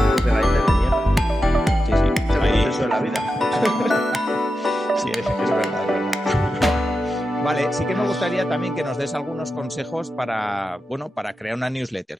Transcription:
0.00 0.41 A3 medium
0.00 0.11 C#4 medium
0.00 0.41 C#4 medium
0.00 0.11 E4 medium
0.00 0.11 G4 medium
0.00 2.37 G4 medium
0.00 0.11 A4 medium
0.00 0.28 F#5 medium
0.00 0.44 E6 loud
0.00 downlifter medium
0.18 0.34 A1 loud
0.18 finger snap loud
0.18 kick loud
0.30 0.43 C#4 medium
0.30 0.41 E4 medium
0.30 0.42 G4 medium
0.30 0.43 A4 medium
0.42 0.59 E1 loud
0.42 2.39 E3 medium
0.42 4.60 B3 medium
0.42 4.60 D4 medium
0.42 1.22 D4 medium
0.42 2.39 E4 medium
0.42 1.22 E4 medium
0.42 1.22 G4 medium
0.42 1.22 B4 medium
0.42 0.66 D6 medium
0.68 0.92 E1 loud
0.68 1.14 B5 medium
0.68 kick loud
0.92 1.03 E5 medium
1.05 1.21 G1 medium
1.17 1.43 A5 medium
1.17 finger snap loud
1.17 kick loud
1.30 1.40 D5 medium
1.42 1.58 E1 medium
1.42 1.66 D4 medium
1.42 1.66 E4 medium
1.42 1.66 G4 medium
1.42 1.66 D5 medium
1.42 1.66 G5 medium
1.55 1.65 D5 medium
1.67 2.37 G5 medium
1.67 finger snap medium
1.67 kick loud
1.92 2.08 F#1 medium
1.92 2.10 D4 medium
1.92 2.10 E4 medium
1.92 2.10 G4 medium
1.92 2.10 B4 medium
1.92 2.13 E5 medium
2.16 finger snap loud
2.16 kick loud
2.29 2.37 G1 medium
2.29 2.40 D4 medium
2.29 2.41 E4 medium
2.29 2.41 G4 medium
2.29 2.40 B4 medium
2.41 2.49 F#1 loud
2.41 4.62 A3 medium
2.41 3.21 D4 medium
2.41 3.21 F#4 medium
2.41 3.21 A4 medium
2.41 3.21 B4 loud
2.54 2.62 G1 loud
2.91 3.02 A5 medium
3.16 3.41 A5 medium
3.16 finger snap loud
3.28 3.39 F#5 medium
3.40 3.64 D4 medium
3.40 3.65 F#4 medium
3.40 3.65 A4 medium
3.40 3.65 B4 medium
3.40 3.66 B5 medium
3.53 3.63 F#5 medium
3.65 3.91 D6 medium
3.65 finger snap medium
3.90 4.08 D4 medium
3.90 4.08 F#4 medium
3.90 4.08 A4 medium
3.90 4.08 B4 medium
3.90 4.25 E5 medium
3.90 4.16 F#6 loud
4.15 4.61 B5 medium
4.15 finger snap loud
4.27 4.45 D4 medium
4.27 4.45 F#4 medium
4.27 4.45 A4 medium
4.27 4.45 B4 medium
4.64 6.61 G3 medium
4.64 5.00 D4 medium
4.64 6.61 D4 medium
4.64 5.01 F#4 medium
4.64 5.01 G4 medium
4.64 6.61 A4 medium
4.64 5.01 B4 medium
4.64 6.61 B4 medium
4.64 6.61 F#5 medium
4.64 6.10 B5 medium
4.89 5.00 D5 medium
5.14 finger snap loud
5.26 5.37 D5 medium
5.39 5.63 D4 medium
5.39 5.63 F#4 medium
5.39 5.63 G4 medium
5.39 5.63 B4 medium
5.51 5.62 E5 medium
5.64 finger snap medium
5.88 6.06 D4 medium
5.88 6.06 F#4 medium
5.88 6.06 G4 medium
5.88 6.07 B4 medium
5.88 6.10 D5 medium
6.13 finger snap loud
6.25 6.44 D4 medium
6.25 6.44 F#4 medium
6.25 6.44 G4 medium
6.25 6.44 A4 medium
6.61 10.49 B2 medium
6.61 10.47 B3 medium
6.61 10.49 B3 medium
6.61 10.49 D4 medium
6.61 10.49 A4 medium
6.61 10.50 A4 medium
6.61 8.07 D5 medium
6.61 10.49 D5 medium
6.61 10.49 F#5 medium
6.61 snare loud
6.61 clap medium
6.61 floor tom loud
6.65 10.51 B4 medium

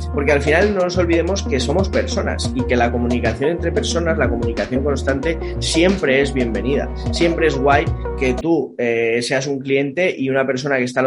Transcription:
0.00 0.69 D#2 loud
0.00 8.41 D#3 medium
0.00 8.41 F#3 medium
0.00 2.55 A#3 medium
0.00 5.19 F4 medium
0.14 0.26 A#3 medium
0.28 0.46 A#4 medium
0.47 0.59 F4 medium
0.47 closed hi-hat medium
0.47 high bongo medium
0.47 shaker medium
0.61 snare loud
0.61 closed hi-hat medium
0.80 0.92 F4 medium
0.80 shaker medium
0.94 2.51 D#2 medium
0.94 1.12 A#2 medium
1.13 1.27 A#4 medium
1.13 closed hi-hat medium
1.13 high bongo soft
1.27 closed hi-hat medium
1.46 1.58 A#3 loud
1.60 1.69 A#3 medium
1.79 1.91 G#3 medium
1.79 kick loud
1.79 closed hi-hat medium
1.79 high bongo medium
1.93 2.02 A#3 medium
1.93 snare loud
1.93 closed hi-hat medium
2.12 2.24 A#3 medium
2.45 2.56 A#3 medium
2.45 kick loud
2.45 closed hi-hat medium
2.45 high bongo soft
2.59 3.33 D#2 loud
2.59 5.20 G#3 medium
2.59 2.77 A#4 medium
2.59 kick medium
2.59 closed hi-hat medium
2.78 2.89 F4 medium
3.11 3.22 F4 medium
3.11 closed hi-hat medium
3.11 high bongo soft
3.11 shaker medium
3.25 3.43 A#2 medium
3.25 snare loud
3.25 closed hi-hat medium
3.44 3.57 A#4 medium
3.44 high bongo soft
3.58 4.26 D#2 medium
3.77 3.88 A#3 loud
3.77 closed hi-hat medium
3.77 high bongo medium
3.91 4.00 A#3 medium
3.91 closed hi-hat medium
4.09 4.21 G#3 medium
4.24 4.65 D#1 loud
4.24 4.33 C#4 loud
4.24 kick loud
4.42 4.54 A#4 medium
4.42 kick loud
4.42 closed hi-hat medium
4.57 snare loud
4.57 closed hi-hat medium
4.75 5.15 D#2 medium
4.75 4.89 A#3 medium
4.75 high bongo medium
4.90 5.08 A#3 medium
5.08 5.20 C#4 medium
5.08 closed hi-hat medium
5.23 5.97 B1 loud
5.23 8.41 B3 medium
5.23 8.41 F#4 medium
5.23 5.40 A#4 medium
5.23 closed hi-hat soft
5.41 5.53 F4 medium
5.56 5.73 A#2 medium
5.74 5.88 A#4 medium
5.74 closed hi-hat medium
5.74 high bongo soft
5.74 shaker medium
5.89 snare loud
5.89 closed hi-hat soft
5.92 closed hi-hat soft
5.94 closed hi-hat soft
5.97 closed hi-hat soft
5.97 shaker medium
5.99 closed hi-hat soft
6.02 closed hi-hat soft
6.05 6.19 A#3 loud
6.05 closed hi-hat soft
6.22 7.78 B1 medium
6.22 6.31 A#3 medium
6.40 6.52 G#3 medium
6.40 closed hi-hat medium
6.40 high bongo soft
6.55 6.64 A#3 medium
6.55 closed hi-hat soft
6.73 6.85 A#3 medium
7.06 7.18 A#3 medium
7.06 kick loud
7.06 closed hi-hat medium
7.06 high bongo soft
7.10 high bongo soft
7.16 high bongo soft
7.21 snare loud
7.21 closed hi-hat medium
7.21 high bongo soft
7.27 high bongo soft
7.32 high bongo soft
7.39 7.51 F4 medium
7.54 7.71 A#4 medium
7.72 7.84 F4 medium
7.72 kick loud
7.72 closed hi-hat medium
7.72 high bongo soft
7.87 8.41 B1 loud
7.87 8.04 A#2 medium
7.87 kick medium
7.87 closed hi-hat soft
8.05 8.19 A#4 medium

